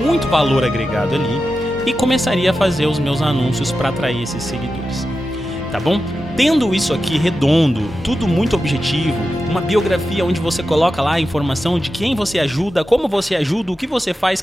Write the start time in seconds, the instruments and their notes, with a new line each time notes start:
Already playing: double bass section C#2, tuba C#2, harp C#3 F3 C#4 F4 G#4 F5 G#5, cello section A#3, viola section C#4 G#4, violin section F5 G#5
0.04 harp G#3, clarinet D#5, french horn section D#5, flute D#6, violin section D#6
0.20 harp F4
0.34 cello section G#3, harp C#5
0.47 harp G#4
0.74 harp C#6
0.88 tuba F#1, double bass section F#1, harp F#2, cello section F#3, viola section A#3 A#4, clarinet A#4, french horn section A#4, violin section C#5 F#5 A#5, flute A#5
1.02 harp C#3
1.15 harp A#3
1.29 harp F#4
1.43 cello section A#3, harp C#5
1.71 cello section G#3, harp F#5
1.84 harp C#6
1.98 tuba F1, double bass section F1, harp F2, timpani F2, cello section A3, viola section A3 F4, clarinet C5, french horn section C5, violin section F5 A5 C6, flute C6
2.12 harp C3
2.25 harp A3, clarinet C5, french horn section C5, violin section C6, flute C6
2.39 harp A4
2.54 clarinet A4, french horn section A4, harp F5, violin section A5, flute A5
2.68 harp A4
2.82 clarinet F4, french horn section F4, violin section F5, flute F5, harp A5
2.92 clarinet D#4, french horn section D#4, violin section D#5, flute D#5
2.96 harp F6
3.09 tuba A#1, double bass section A#1, harp A#2, cello section A#3, viola section C#4 F4, clarinet F4, french horn section F4, violin section F5 A#5, flute F5
3.25 harp F3
3.39 harp C#4
3.52 harp A#4
3.67 cello section G3, clarinet C5, french horn section C5, harp F5, flute C6, violin section C6
3.81 harp C#5
3.95 clarinet A#4, french horn section A#4, violin section A#5, harp A#5, flute A#5
4.10 harp F6
4.23 tuba C2, double bass section C2, timpani C3, harp C3, cello section F3, viola section C4 C5, french horn section G#4, clarinet G#4, violin section F5 G5 G#5, flute G#5
4.39 harp G3
4.53 harp C4, clarinet G4, french horn section G4, violin section G5, flute G5
4.69 harp G4
4.82 harp C3, cello section E3, viola section C4 C5, clarinet E4, french horn section E4, violin section E5 G5 C6, flute E5
4.99 harp G3
5.13 cello section G3, harp C4
5.29 harp G4
5.43 tuba F1, timpani F2, double bass section F2, harp F3, cello section G#3, viola section C4 C5, clarinet E4, french horn section E4, violin section E5 G#5 C6, flute E5
5.52 timpani F2
5.61 timpani F2
5.69 timpani F2
5.75 harp C4
5.87 timpani F2, harp G#4
6.04 timpani F2, viola section C4 C5, clarinet F4, french horn section F4, harp C5, violin section F5, flute F5
6.12 timpani F2
6.21 timpani F2, harp G#4
6.29 timpani F2
6.37 timpani F2, harp G#5
6.47 timpani F2
6.54 timpani F2, harp C6
6.64 timpani F2
6.70 timpani F2, harp G#5, violin section C6
6.82 timpani F2
6.87 harp C6
6.91 timpani F2
7.00 timpani F2, harp G#5, violin section A#5
7.08 timpani F2
7.17 timpani F2, harp C5
7.27 timpani F2
7.36 timpani F2, harp G#4, violin section G#5
7.45 timpani F2
7.54 timpani F2, harp C4
7.64 timpani F2
7.71 timpani F2, harp F4
7.82 timpani F2
7.88 timpani F2, harp C4
8.05 tuba F1, double bass section F1, cello section F2, timpani F2, harp F3, viola section C4 C5, clarinet F4, french horn section F4, violin section F5 G#5, flute F5
8.13 timpani F2, harp C4
8.19 timpani F2, harp F4
8.27 timpani F2, harp G#4
8.33 timpani F2, harp C5
8.40 timpani F2, harp G#5
8.47 timpani F2
8.54 timpani F2
8.61 timpani F2
8.68 timpani F2
8.75 timpani F2
8.83 timpani F2
8.89 timpani F2
8.96 timpani F2
9.03 timpani F2
9.10 timpani F2
9.16 timpani F2
9.23 timpani F2
9.29 timpani F2
9.37 timpani F2
9.43 timpani F2
9.51 timpani F2
9.57 timpani F2
9.64 timpani F2
9.71 timpani F2
9.78 timpani F2
9.84 timpani F2
9.91 timpani F2
9.98 timpani F2
10.05 timpani F2
10.12 timpani F2
10.20 timpani F2
10.27 timpani F2
10.34 timpani F2
10.40 timpani F2
10.47 timpani F2
10.54 timpani F2
10.61 timpani F2
10.68 timpani F2
10.75 timpani F2
10.82 timpani F2
10.89 timpani F2
10.96 timpani F2
11.03 timpani F2
11.10 timpani F2
11.17 timpani F2
11.25 timpani F2
11.31 timpani F2
11.39 timpani F2
11.46 timpani F2
11.53 timpani F2
11.60 timpani F2
11.67 timpani F2
11.73 timpani F2
11.80 timpani F2
11.87 timpani F2
11.94 timpani F2
12.00 timpani F2
12.07 timpani F2
12.14 timpani F2
12.21 timpani F2